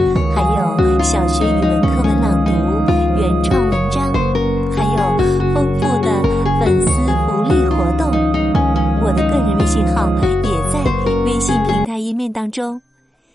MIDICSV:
0, 0, Header, 1, 5, 480
1, 0, Start_track
1, 0, Key_signature, -5, "major"
1, 0, Tempo, 419580
1, 177, Time_signature, 4, 2, 24, 8
1, 13555, End_track
2, 0, Start_track
2, 0, Title_t, "Glass harmonica"
2, 0, Program_c, 0, 92
2, 0, Note_on_c, 0, 70, 72
2, 0, Note_on_c, 0, 78, 65
2, 0, Note_on_c, 0, 85, 80
2, 139, Note_off_c, 0, 70, 0
2, 139, Note_off_c, 0, 78, 0
2, 139, Note_off_c, 0, 85, 0
2, 177, Note_on_c, 0, 73, 73
2, 177, Note_on_c, 0, 77, 68
2, 177, Note_on_c, 0, 87, 80
2, 3979, Note_off_c, 0, 73, 0
2, 3979, Note_off_c, 0, 77, 0
2, 3979, Note_off_c, 0, 87, 0
2, 4016, Note_on_c, 0, 70, 74
2, 4016, Note_on_c, 0, 78, 68
2, 4016, Note_on_c, 0, 85, 80
2, 7818, Note_off_c, 0, 70, 0
2, 7818, Note_off_c, 0, 78, 0
2, 7818, Note_off_c, 0, 85, 0
2, 7856, Note_on_c, 0, 73, 73
2, 7856, Note_on_c, 0, 77, 66
2, 7856, Note_on_c, 0, 87, 80
2, 11658, Note_off_c, 0, 73, 0
2, 11658, Note_off_c, 0, 77, 0
2, 11658, Note_off_c, 0, 87, 0
2, 11696, Note_on_c, 0, 70, 73
2, 11696, Note_on_c, 0, 78, 68
2, 11696, Note_on_c, 0, 85, 81
2, 13555, Note_off_c, 0, 70, 0
2, 13555, Note_off_c, 0, 78, 0
2, 13555, Note_off_c, 0, 85, 0
2, 13555, End_track
3, 0, Start_track
3, 0, Title_t, "Nylon-string guitar"
3, 0, Program_c, 1, 24
3, 0, Note_on_c, 1, 66, 88
3, 133, Note_off_c, 1, 66, 0
3, 178, Note_on_c, 1, 73, 90
3, 373, Note_off_c, 1, 73, 0
3, 416, Note_on_c, 1, 68, 81
3, 868, Note_off_c, 1, 68, 0
3, 897, Note_on_c, 1, 66, 80
3, 1093, Note_off_c, 1, 66, 0
3, 1137, Note_on_c, 1, 65, 95
3, 1588, Note_off_c, 1, 65, 0
3, 1616, Note_on_c, 1, 63, 90
3, 1812, Note_off_c, 1, 63, 0
3, 1857, Note_on_c, 1, 63, 84
3, 2053, Note_off_c, 1, 63, 0
3, 2094, Note_on_c, 1, 61, 96
3, 2291, Note_off_c, 1, 61, 0
3, 2334, Note_on_c, 1, 61, 87
3, 2787, Note_off_c, 1, 61, 0
3, 2813, Note_on_c, 1, 63, 82
3, 3266, Note_off_c, 1, 63, 0
3, 3297, Note_on_c, 1, 65, 102
3, 3974, Note_off_c, 1, 65, 0
3, 4016, Note_on_c, 1, 66, 92
3, 4212, Note_off_c, 1, 66, 0
3, 4256, Note_on_c, 1, 73, 76
3, 4708, Note_off_c, 1, 73, 0
3, 4739, Note_on_c, 1, 72, 91
3, 4934, Note_off_c, 1, 72, 0
3, 4975, Note_on_c, 1, 70, 77
3, 5427, Note_off_c, 1, 70, 0
3, 5458, Note_on_c, 1, 68, 82
3, 5653, Note_off_c, 1, 68, 0
3, 5691, Note_on_c, 1, 68, 87
3, 5889, Note_off_c, 1, 68, 0
3, 5936, Note_on_c, 1, 66, 94
3, 6132, Note_off_c, 1, 66, 0
3, 6177, Note_on_c, 1, 66, 78
3, 6628, Note_off_c, 1, 66, 0
3, 6657, Note_on_c, 1, 68, 98
3, 6852, Note_off_c, 1, 68, 0
3, 6896, Note_on_c, 1, 66, 90
3, 7092, Note_off_c, 1, 66, 0
3, 7138, Note_on_c, 1, 70, 79
3, 7333, Note_off_c, 1, 70, 0
3, 7384, Note_on_c, 1, 68, 89
3, 7577, Note_off_c, 1, 68, 0
3, 7619, Note_on_c, 1, 66, 84
3, 7813, Note_off_c, 1, 66, 0
3, 7859, Note_on_c, 1, 73, 89
3, 8054, Note_off_c, 1, 73, 0
3, 8097, Note_on_c, 1, 68, 80
3, 8548, Note_off_c, 1, 68, 0
3, 8579, Note_on_c, 1, 66, 82
3, 8774, Note_off_c, 1, 66, 0
3, 8817, Note_on_c, 1, 65, 93
3, 9268, Note_off_c, 1, 65, 0
3, 9298, Note_on_c, 1, 63, 86
3, 9493, Note_off_c, 1, 63, 0
3, 9540, Note_on_c, 1, 63, 86
3, 9734, Note_off_c, 1, 63, 0
3, 9778, Note_on_c, 1, 61, 99
3, 9973, Note_off_c, 1, 61, 0
3, 10017, Note_on_c, 1, 61, 86
3, 10468, Note_off_c, 1, 61, 0
3, 10495, Note_on_c, 1, 63, 83
3, 10947, Note_off_c, 1, 63, 0
3, 10979, Note_on_c, 1, 65, 103
3, 11655, Note_off_c, 1, 65, 0
3, 11698, Note_on_c, 1, 66, 92
3, 11893, Note_off_c, 1, 66, 0
3, 11936, Note_on_c, 1, 73, 78
3, 12388, Note_off_c, 1, 73, 0
3, 12419, Note_on_c, 1, 72, 92
3, 12613, Note_off_c, 1, 72, 0
3, 12657, Note_on_c, 1, 70, 79
3, 13108, Note_off_c, 1, 70, 0
3, 13139, Note_on_c, 1, 68, 83
3, 13334, Note_off_c, 1, 68, 0
3, 13372, Note_on_c, 1, 68, 85
3, 13555, Note_off_c, 1, 68, 0
3, 13555, End_track
4, 0, Start_track
4, 0, Title_t, "Tine electric piano"
4, 0, Program_c, 2, 4
4, 0, Control_c, 2, 64, 127
4, 0, Note_on_c, 2, 42, 95
4, 0, Note_on_c, 2, 49, 91
4, 0, Note_on_c, 2, 54, 85
4, 0, Note_on_c, 2, 58, 80
4, 0, Note_on_c, 2, 61, 97
4, 174, Note_off_c, 2, 61, 0
4, 176, Note_off_c, 2, 54, 0
4, 176, Note_on_c, 2, 51, 97
4, 178, Note_off_c, 2, 58, 0
4, 179, Note_off_c, 2, 49, 0
4, 193, Control_c, 2, 64, 0
4, 199, Note_off_c, 2, 42, 0
4, 388, Control_c, 2, 64, 127
4, 423, Note_on_c, 2, 53, 81
4, 652, Note_on_c, 2, 56, 92
4, 896, Note_on_c, 2, 61, 94
4, 1139, Note_on_c, 2, 63, 105
4, 1376, Note_off_c, 2, 51, 0
4, 1604, Note_off_c, 2, 53, 0
4, 1618, Note_on_c, 2, 53, 85
4, 1841, Note_off_c, 2, 56, 0
4, 1855, Note_on_c, 2, 56, 91
4, 2097, Note_off_c, 2, 61, 0
4, 2099, Note_on_c, 2, 51, 99
4, 2325, Note_off_c, 2, 53, 0
4, 2338, Note_off_c, 2, 63, 0
4, 2338, Note_on_c, 2, 53, 78
4, 2561, Note_off_c, 2, 56, 0
4, 2575, Note_on_c, 2, 56, 92
4, 2815, Note_on_c, 2, 61, 87
4, 3060, Note_on_c, 2, 63, 98
4, 3298, Note_off_c, 2, 51, 0
4, 3527, Note_off_c, 2, 53, 0
4, 3540, Note_on_c, 2, 53, 97
4, 3759, Note_off_c, 2, 56, 0
4, 3772, Note_on_c, 2, 56, 86
4, 4015, Note_off_c, 2, 56, 0
4, 4016, Note_off_c, 2, 61, 0
4, 4016, Note_on_c, 2, 42, 90
4, 4019, Note_off_c, 2, 53, 0
4, 4019, Note_off_c, 2, 63, 0
4, 4034, Control_c, 2, 64, 0
4, 4255, Note_on_c, 2, 49, 83
4, 4260, Control_c, 2, 64, 127
4, 4498, Note_on_c, 2, 54, 91
4, 4742, Note_on_c, 2, 58, 90
4, 4974, Note_on_c, 2, 61, 103
4, 5216, Note_off_c, 2, 42, 0
4, 5443, Note_off_c, 2, 49, 0
4, 5456, Note_on_c, 2, 49, 88
4, 5681, Note_off_c, 2, 54, 0
4, 5695, Note_on_c, 2, 54, 90
4, 5935, Note_on_c, 2, 42, 101
4, 5940, Note_off_c, 2, 58, 0
4, 6170, Note_off_c, 2, 49, 0
4, 6176, Note_off_c, 2, 61, 0
4, 6184, Note_on_c, 2, 49, 79
4, 6410, Note_off_c, 2, 54, 0
4, 6423, Note_on_c, 2, 54, 103
4, 6658, Note_on_c, 2, 58, 81
4, 6891, Note_on_c, 2, 61, 99
4, 7136, Note_off_c, 2, 42, 0
4, 7365, Note_off_c, 2, 49, 0
4, 7379, Note_on_c, 2, 49, 91
4, 7601, Note_off_c, 2, 54, 0
4, 7614, Note_on_c, 2, 54, 87
4, 7854, Note_off_c, 2, 61, 0
4, 7854, Note_on_c, 2, 51, 96
4, 7856, Note_off_c, 2, 54, 0
4, 7858, Note_off_c, 2, 49, 0
4, 7858, Note_off_c, 2, 58, 0
4, 7874, Control_c, 2, 64, 0
4, 8090, Control_c, 2, 64, 127
4, 8101, Note_on_c, 2, 53, 80
4, 8331, Note_on_c, 2, 56, 92
4, 8575, Note_on_c, 2, 61, 93
4, 8819, Note_on_c, 2, 63, 108
4, 9056, Note_off_c, 2, 51, 0
4, 9283, Note_off_c, 2, 53, 0
4, 9297, Note_on_c, 2, 53, 82
4, 9521, Note_off_c, 2, 56, 0
4, 9535, Note_on_c, 2, 56, 88
4, 9776, Note_off_c, 2, 61, 0
4, 9779, Note_on_c, 2, 51, 99
4, 10004, Note_off_c, 2, 53, 0
4, 10017, Note_on_c, 2, 53, 78
4, 10018, Note_off_c, 2, 63, 0
4, 10242, Note_off_c, 2, 56, 0
4, 10255, Note_on_c, 2, 56, 91
4, 10494, Note_on_c, 2, 61, 85
4, 10740, Note_on_c, 2, 63, 98
4, 10978, Note_off_c, 2, 51, 0
4, 11205, Note_off_c, 2, 53, 0
4, 11219, Note_on_c, 2, 53, 95
4, 11438, Note_off_c, 2, 56, 0
4, 11452, Note_on_c, 2, 56, 85
4, 11694, Note_off_c, 2, 56, 0
4, 11696, Note_off_c, 2, 61, 0
4, 11697, Note_on_c, 2, 42, 91
4, 11698, Note_off_c, 2, 53, 0
4, 11699, Note_off_c, 2, 63, 0
4, 11713, Control_c, 2, 64, 0
4, 11880, Control_c, 2, 64, 127
4, 11937, Note_on_c, 2, 49, 88
4, 12178, Note_on_c, 2, 54, 92
4, 12423, Note_on_c, 2, 58, 90
4, 12655, Note_on_c, 2, 61, 103
4, 12897, Note_off_c, 2, 42, 0
4, 13124, Note_off_c, 2, 49, 0
4, 13137, Note_on_c, 2, 49, 89
4, 13361, Note_off_c, 2, 54, 0
4, 13374, Note_on_c, 2, 54, 88
4, 13555, Note_off_c, 2, 49, 0
4, 13555, Note_off_c, 2, 54, 0
4, 13555, Note_off_c, 2, 58, 0
4, 13555, Note_off_c, 2, 61, 0
4, 13555, End_track
5, 0, Start_track
5, 0, Title_t, "808-style bass"
5, 0, Program_c, 3, 38
5, 58, Note_on_c, 3, 30, 103
5, 171, Note_off_c, 3, 30, 0
5, 178, Note_on_c, 3, 37, 106
5, 638, Note_off_c, 3, 37, 0
5, 898, Note_on_c, 3, 37, 106
5, 2052, Note_off_c, 3, 37, 0
5, 2097, Note_on_c, 3, 37, 110
5, 3251, Note_off_c, 3, 37, 0
5, 3297, Note_on_c, 3, 37, 103
5, 3988, Note_off_c, 3, 37, 0
5, 4017, Note_on_c, 3, 30, 113
5, 4708, Note_off_c, 3, 30, 0
5, 4737, Note_on_c, 3, 30, 106
5, 5891, Note_off_c, 3, 30, 0
5, 5937, Note_on_c, 3, 30, 110
5, 6628, Note_off_c, 3, 30, 0
5, 7136, Note_on_c, 3, 30, 109
5, 7617, Note_on_c, 3, 42, 106
5, 7634, Note_off_c, 3, 30, 0
5, 7737, Note_on_c, 3, 30, 104
5, 7754, Note_off_c, 3, 42, 0
5, 7851, Note_off_c, 3, 30, 0
5, 7856, Note_on_c, 3, 37, 108
5, 8318, Note_off_c, 3, 37, 0
5, 8576, Note_on_c, 3, 37, 103
5, 9731, Note_off_c, 3, 37, 0
5, 9777, Note_on_c, 3, 37, 114
5, 10931, Note_off_c, 3, 37, 0
5, 10977, Note_on_c, 3, 37, 108
5, 11668, Note_off_c, 3, 37, 0
5, 11697, Note_on_c, 3, 30, 115
5, 12388, Note_off_c, 3, 30, 0
5, 12417, Note_on_c, 3, 30, 104
5, 13555, Note_off_c, 3, 30, 0
5, 13555, End_track
0, 0, End_of_file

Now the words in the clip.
还有小学语文课文朗读、原创文章，还有丰富的粉丝福利活动。我的个人微信号也在微信平台页面当中。